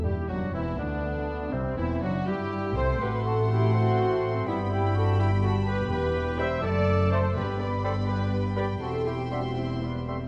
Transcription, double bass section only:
\new Staff \with { instrumentName = "Double bass section" } { \clef bass \time 6/8 \key e \minor \tempo 4. = 82 g,,8 fis,,8 e,,8 d,4. | c,8 e,,8 fis,,8 g,,4 c,8 | a,,2. | g,,2. |
\key g \major e,,4. fis,,4. | g,,2. | e,,2. | }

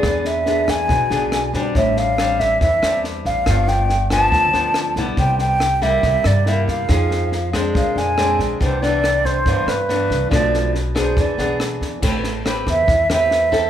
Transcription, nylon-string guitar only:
\new Staff \with { instrumentName = "Nylon-string guitar" } { \time 4/4 \key c \major \tempo 4 = 140 << { <b d' aes'>4 <b d' gis'>4. <b d' gis'>4 <g c' d'>8~ | <g c' d'>4 <g c' d'>4 r8 <g c' d'>4. | <f b d'>4 r8 <f b d'>4 <f b d'>4 <g b e'>8~ | <g b e'>4 r8 <g bes e'>4. <g bes e'>4 |
<c' ees' aes'>4 r8 <aes c' d'>4. <aes c' d'>4 | <e b d'>8 <e b d'>4. <e b d'>8 r8 <e b d'>4 | <f a d'>4 r8 <b d' aes'>4 <b d' gis'>4. | \key a \minor <c' g' b'>8 r8 <c' g' b'>4 r8 <c' g' b'>4 <c' e' a'>8 | } \\ { e2 b,2 | a,2 e2 | g,2 d2 | c2 c2 |
f2 bes,2 | c2 g,2 | b,2 e2 | a2 e2 | } >> }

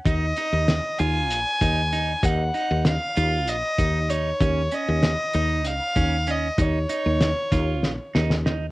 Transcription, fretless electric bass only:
\new Staff \with { instrumentName = "Fretless electric bass" } { \clef bass \time 7/8 \key ees \minor \tempo 4 = 96 ees,8 r16 ees,8 r16 ees,8 bes,,16 r16 ees,4 | ees,8 r16 ees,8 r16 ees,8 bes,,16 r16 ees,4 | ees,8 r16 ees,8 r16 ees,8 des,16 r16 ees,4 | ees,8 r16 ees,8 r16 ees,8 bes,,16 r16 ees,4 | }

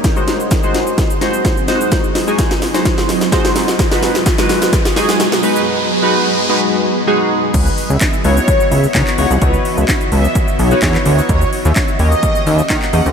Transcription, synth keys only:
\new Staff \with { instrumentName = "Synth keys" } { \time 4/4 \key cis \minor \tempo 4 = 128 r16 <gis dis' fis' bis'>8 r8 <gis dis' fis' bis'>8. r8 <gis dis' fis' bis'>8 r8 <gis dis' fis' bis'>8~ | <gis dis' fis' bis'>16 r8 <gis dis' fis' gis'>8 r8 <gis dis' fis' bis'>8. r8 <gis dis' fis' bis'>8. r16 | r16 <gis dis' fis' b'>8 r8 <gis dis' fis' b'>8. r8 <gis dis' fis' gis'>8 r8 <gis dis' fis' b'>8~ | <gis dis' fis' b'>16 r8 <gis dis' fis' b'>8 r8 <gis dis' fis' b'>8. r8 <gis dis' fis' gis'>8. r16 |
r4. <b dis' e' fis' cis''>8. r8. <b dis' e' fis' cis''>16 r16 <b dis' e' fis' cis''>16 r16 | <b dis' e' fis' cis''>4 r4. r16 <b dis' e' fis' b'>16 <b dis' e' fis' cis''>8 r16 <b dis' e' fis' cis''>16 | r4. <ais cis' dis' g' cis''>8. r8. <ais cis' dis' g' cis''>16 r16 <ais cis' dis' g' dis''>16 r16 | }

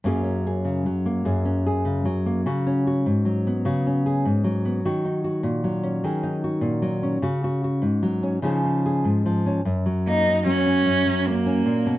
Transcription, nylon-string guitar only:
\new Staff \with { instrumentName = "Nylon-string guitar" } { \time 6/8 \key fis \major \tempo 4. = 50 << { <fis ais cis' gis'>16 cis'16 gis'8. ais16 gis'16 cis'16 gis'8. ais16 | fis'16 cis'16 fis'8. b16 fis'16 cis'16 gis'8. b16 | fis'16 dis'16 fis'8. cis'16 gis'16 dis'16 fis'8. cis'16 | fis'16 fis'16 fis'8. cis'16 <eis cis' dis' gis'>16 dis'16 gis'8. cis'16 |
r8 ais16 cis'8 cis'8. ais16 cis'8. | } \\ { fis,8. cis16 fis8 fis,8. cis16 fis8 | cis8. gis,16 fis8 cis8. gis,16 fis8 | dis8. ais,16 fis8 dis8. ais,16 fis8 | cis8. gis,16 fis8 cis8. gis,16 eis8 |
fis,16 fis8. fis8 fis,16 fis8. ais,16 b,16 | } >> }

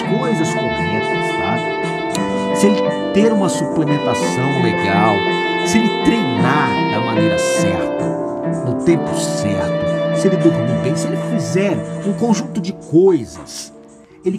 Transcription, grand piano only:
\new Staff \with { instrumentName = "Grand piano" } { \time 3/4 \key d \minor \tempo 4 = 80 d,16 e'16 f'16 e''16 f'16 g'16 f'16 e'16 f'16 g'16 f'16 e'16 | g,16 b16 d'16 b'16 d'16 e'16 d'16 c'16 d'16 e'16 d'16 b16 | f,16 c'16 f'16 c''16 f'16 g'16 f'16 e'16 f'16 g'16 f'16 c'16 | c,16 c'16 e'16 c''16 e'16 f'16 e'16 d'16 e'16 f'16 e'16 c'16 |
<d, d a e' e''>2.~ | <d, d a e' e''>2. | }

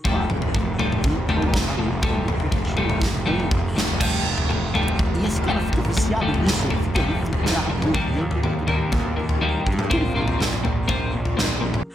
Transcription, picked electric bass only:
\new Staff \with { instrumentName = "Picked electric bass" } { \clef bass \time 4/4 \key f \mixolydian \tempo 4 = 122 f,,8 f,,8 f,,8 f,,8 f,,8 f,,8 f,,8 f,,8 | f,,8 f,,8 f,,8 f,,8 f,,8 f,,8 f,,8 f,,8 | f,,8 f,,8 f,,8 f,,8 f,,8 f,,8 f,,8 bes,,8 | f,,8 f,,8 f,,8 f,,8 f,,8 f,,8 f,,8 f,,8 |
ees,8 ees,8 ees,8 ees,8 ees,8 ees,8 ees,8 g,8 | bes,,8 bes,,8 bes,,8 bes,,8 bes,,8 bes,,8 bes,,8 bes,,8 | }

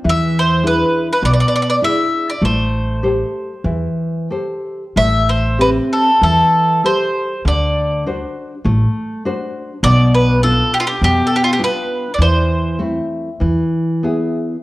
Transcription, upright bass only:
\new Staff \with { instrumentName = "Upright bass" } { \clef bass \time 4/4 \key a \minor \tempo 4 = 99 e,2 b,,8 r4. | a,,2 e,8 r4. | a,,2 e,8 r4. | d,2 a,,8 r4. |
b,,2 f,8 r4. | e,2 e,8 r4. | }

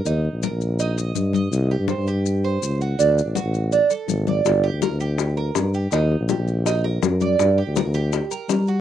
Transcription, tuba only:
\new Staff \with { instrumentName = "Tuba" } { \clef bass \time 4/4 \key g \minor \tempo 4 = 164 ees,8. bes,,8 bes,,4.~ bes,,16 g,4 | c,8. g,8 g,4.~ g,16 cis,4 | d,8. a,,8 a,,4 r8. aes,,4 | g,,8. d,8 d,4.~ d,16 g,4 |
ees,8. bes,,8 bes,,4.~ bes,,16 fis,4 | g,8. d,8 d,4 r8. g4 | }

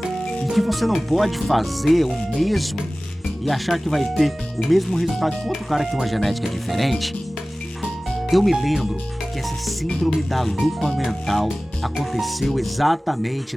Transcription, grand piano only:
\new Staff \with { instrumentName = "Grand piano" } { \time 4/4 \key ees \dorian \tempo 4 = 131 <ges ges' ges''>4 <bes bes' bes''>8 <ees' ees'' ees'''>4 <bes bes' bes''>4 <des' des'' des'''>8 | r8 f''8 des''4 r2 | r8 ges''8 ees''4 r4 ges''8 ees''8~ | ees''8 f''4. des''8 f''8 r4 |
r4 bes''8 ges''4 aes''4. | f''8 bes''8 r2 bes''8 <f'' ges''>8~ | <f'' ges''>8 aes''4. ges''8 bes''8 r4 | }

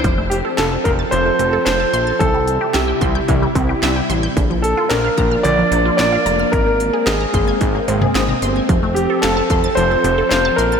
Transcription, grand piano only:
\new Staff \with { instrumentName = "Grand piano" } { \time 4/4 \key f \major \tempo 4 = 111 r8 g'8 a'8 bes'8 c''4 c''4 | a'4 g'4 r2 | r8 a'8 bes'4 d''4 d''4 | bes'4 aes'4 r2 |
r8 g'8 a'4 c''4 c''8 bes'8 | }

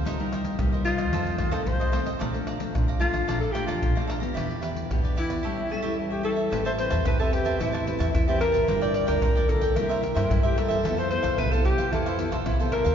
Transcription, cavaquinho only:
\new Staff \with { instrumentName = "Cavaquinho" } { \time 4/4 \key a \phrygian \tempo 4 = 111 <ees' bes' c'' ees''>8 <ees' bes' c'' ees''>8. <bes' c'' ees''>16 <ees' bes' c'' ees''>16 <bes' c'' ees''>16 <f' a' c'' ees''>8 <f' a' c'' ees''>16 <f' a' c'' ees''>16 r16 <a' c'' ees''>16 <f' a' c'' ees''>16 <a' c'' ees''>16 | <a' d'' f'' bes''>8 <d'' f'' bes''>8. <d'' f'' bes''>16 <a' d'' f'' bes''>16 <d'' f'' bes''>16 <a' d'' f'' bes''>8 <a' d'' f'' bes''>16 <a' d'' f'' bes''>16 r16 <d'' f'' bes''>16 <a' d'' f'' bes''>16 <d'' f'' bes''>16 | <e' g' b' d''>8 <e' g' b' d''>8. <g' b' d''>16 <e' g' b' d''>16 <g' b' d''>16 <g' a' cis'' e''>8 <g' a' cis'' e''>16 <g' a' cis'' e''>16 r16 <a' cis'' e''>16 <g' a' cis'' e''>16 <a' cis'' e''>16 | \key a \minor <g' c'' e'' a''>16 <c'' e'' a''>8 <c'' e'' a''>16 <g' c'' e'' a''>16 <c'' e'' a''>16 r16 <c'' e'' a''>16 <g' c'' e'' a''>16 <c'' e'' a''>16 r16 <c'' e'' a''>8 <c'' e'' a''>16 <g' c'' e'' a''>16 <c'' e'' a''>16 |
<f' bes' d'' g''>16 <bes' d'' g''>8 <bes' d'' g''>16 <f' bes' d'' g''>16 <bes' d'' g''>16 r16 <bes' d'' g''>16 <e' bes' c'' e''>16 <bes' c'' e''>16 r16 <bes' c'' e''>8 <bes' c'' e''>16 <e' bes' c'' e''>16 <bes' c'' e''>16 | <e' a' c'' f''>16 <a' c'' f''>8 <a' c'' f''>16 <e' a' c'' f''>16 <a' c'' f''>16 r16 <a' c'' f''>16 <e' a' c'' f''>16 <a' c'' f''>16 r16 <a' c'' f''>8 <a' c'' f''>16 <e' a' c'' f''>16 <a' c'' f''>16 | }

